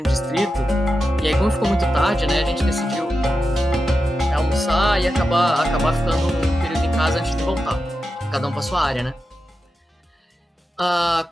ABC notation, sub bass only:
X:1
M:4/4
L:1/16
Q:"Swing 16ths" 1/4=94
K:Dblyd
V:1 name="Sub bass" clef=bass
D,, z2 A,,,3 D,, z D,, z D,,2 z A,,,2 z | D,, z2 A,,,3 D,, z D,, z D,,2 z A,,,2 z | E,, z2 E,,,3 E,, z E,, z E,,2 z B,,,2 z | A,,, z2 A,,3 A,,, z E,,, z A,,,2 z E,,2 z |]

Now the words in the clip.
de distrito, e aí como ficou muito tarde, né, a gente decidiu almoçar e acabar, acabar ficando um período em casa antes de voltar. Cada um pra sua área, né? Ah,